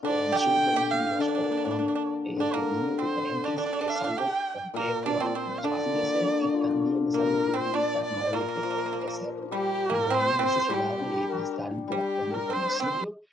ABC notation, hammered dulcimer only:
X:1
M:2/4
L:1/8
Q:1/4=101
K:none
V:1 name="Hammered dulcimer" clef=bass
D,4 | D, _B, D2 | D,4- | D,2 z2 |
_B,,3 D, | _B, D F2 | _B,,4 | _B,, F, _B,2 |
G,4 | G, D3 | G,4 |]